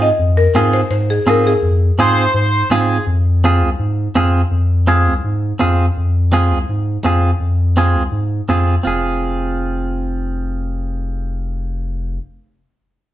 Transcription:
0.00 0.11 G#2 loud
0.00 0.18 D#5 medium
0.19 0.48 F2 loud
0.37 0.74 A#4 medium
0.54 0.83 G#2 loud
0.54 0.80 C4 medium
0.54 0.80 F4 medium
0.54 0.81 G#4 medium
0.73 0.89 C5 medium
0.90 1.19 G#2 medium
0.90 1.07 C5 medium
1.10 1.28 G#4 medium
1.26 1.55 G#2 loud
1.26 1.52 C4 medium
1.26 1.52 F4 medium
1.26 1.52 G#4 medium
1.26 1.37 A#4 medium
1.47 2.68 G#4 medium
1.62 1.91 F2 medium
1.98 2.27 G#2 loud
1.98 2.24 C4 medium
1.98 2.24 F4 medium
1.98 2.24 G#4 loud
1.98 2.34 C5 loud
2.34 2.63 G#2 loud
2.34 2.69 C5 loud
2.70 2.99 G#2 loud
2.70 2.96 C4 medium
2.70 2.97 F4 medium
2.70 3.05 G#4 medium
2.70 2.96 G#4 medium
3.07 3.62 F2 medium
3.44 3.69 C4 medium
3.44 3.69 F4 medium
3.44 3.69 G#4 medium
3.61 3.75 C2 medium
3.79 4.08 G#2 medium
4.15 4.44 F2 medium
4.15 4.41 C4 medium
4.15 4.41 F4 medium
4.15 4.41 G#4 medium
4.51 5.08 F2 loud
4.87 5.13 C4 medium
4.87 5.13 F4 medium
4.87 5.13 G#4 loud
5.06 5.20 C2 medium
5.24 5.53 G#2 loud
5.59 5.89 F2 medium
5.59 5.85 C4 medium
5.59 5.85 F4 medium
5.59 5.85 G#4 medium
5.97 6.52 F2 medium
6.33 6.58 C4 medium
6.33 6.58 F4 medium
6.33 6.58 G#4 loud
6.51 6.65 C2 medium
6.69 6.98 G#2 loud
7.04 7.33 F2 medium
7.04 7.30 C4 medium
7.04 7.30 F4 medium
7.04 7.30 G#4 medium
7.40 7.95 F2 medium
7.77 8.02 C4 medium
7.77 8.02 F4 medium
7.77 8.03 G#4 medium
7.94 8.09 C2 medium
8.12 8.41 G#2 medium
8.48 8.78 F2 medium
8.48 8.74 C4 medium
8.48 8.74 F4 medium
8.48 8.75 G#4 medium
8.83 12.18 F1 medium
8.83 12.17 C4 medium
8.83 12.18 F4 medium
8.83 12.20 G#4 medium

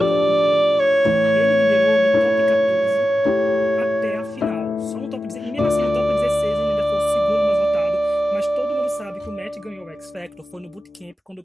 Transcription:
0.00 1.02 D2 medium
0.00 1.02 A2 medium
0.00 1.07 F3 medium
0.00 1.07 D4 medium
0.00 1.01 G4 medium
0.00 1.08 A4 medium
0.00 0.81 D5 medium
0.80 4.41 C#5 medium
1.05 5.56 A2 medium
1.05 5.56 E3 medium
1.05 2.08 A3 medium
1.05 2.08 E4 medium
1.05 2.09 C#5 medium
2.13 3.20 A3 medium
2.13 3.20 E4 medium
2.13 3.20 C#5 medium
3.25 4.35 A3 medium
3.25 4.35 E4 medium
3.25 4.35 G4 medium
4.41 5.54 A3 medium
4.41 5.54 E4 medium
4.41 5.54 E5 medium
5.58 9.18 D2 medium
5.58 9.16 A3 medium
5.58 9.18 F4 soft
5.58 9.17 D5 medium
5.62 9.21 D5 medium

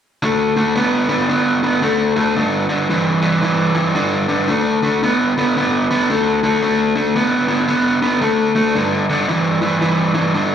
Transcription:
0.23 0.53 D3 medium
0.23 0.54 A3 medium
0.56 0.74 D3 medium
0.56 0.75 A3 medium
0.75 1.06 D3 medium
0.75 1.06 B3 medium
1.09 1.27 D3 medium
1.09 1.27 B3 medium
1.29 1.60 D3 medium
1.29 1.60 B3 medium
1.63 1.80 D3 medium
1.63 1.81 B3 medium
1.82 2.12 D3 medium
1.82 2.13 A3 medium
2.16 2.34 D3 medium
2.16 2.34 A3 medium
2.35 2.66 G2 medium
2.35 2.66 D3 medium
2.69 2.87 G2 medium
2.69 2.87 D3 medium
2.89 3.19 G2 medium
2.89 3.20 E3 medium
3.22 3.40 G2 medium
3.22 3.40 E3 medium
3.42 3.72 G2 medium
3.42 3.73 E3 medium
3.74 3.93 G2 medium
3.74 3.93 E3 medium
3.95 4.26 G2 medium
3.95 4.26 D3 medium
4.28 4.46 G2 medium
4.28 4.47 D3 medium
4.48 4.79 D3 medium
4.48 4.79 A3 loud
4.82 5.00 D3 medium
4.82 5.01 A3 medium
5.03 5.33 D3 medium
5.03 5.33 B3 medium
5.38 5.54 D3 medium
5.38 5.54 B3 medium
5.56 5.86 D3 medium
5.56 5.87 B3 medium
5.91 6.07 D3 medium
5.91 6.08 B3 medium
6.10 6.39 D3 medium
6.10 6.40 A3 medium
6.43 6.60 D3 medium
6.43 6.61 A3 medium
6.62 6.92 D3 medium
6.62 6.92 A3 medium
6.95 7.13 D3 medium
6.95 7.13 A3 medium
7.15 7.45 D3 medium
7.15 7.46 B3 medium
7.48 7.66 D3 medium
7.48 7.66 B3 medium
7.68 7.98 D3 medium
7.68 7.98 B3 medium
8.02 8.20 D3 medium
8.02 8.20 B3 medium
8.21 8.52 D3 medium
8.21 8.52 A3 medium
8.55 8.73 D3 medium
8.55 8.73 A3 medium
8.75 9.05 G2 medium
8.75 9.05 D3 medium
9.10 9.27 G2 medium
9.10 9.27 D3 medium
9.28 9.59 G2 medium
9.28 9.59 E3 medium
9.61 9.79 G2 medium
9.61 9.80 E3 medium
9.81 10.12 G2 medium
9.81 10.12 E3 medium
10.14 10.33 G2 medium
10.14 10.32 E3 medium
10.34 10.55 G2 medium
10.34 10.55 D3 medium

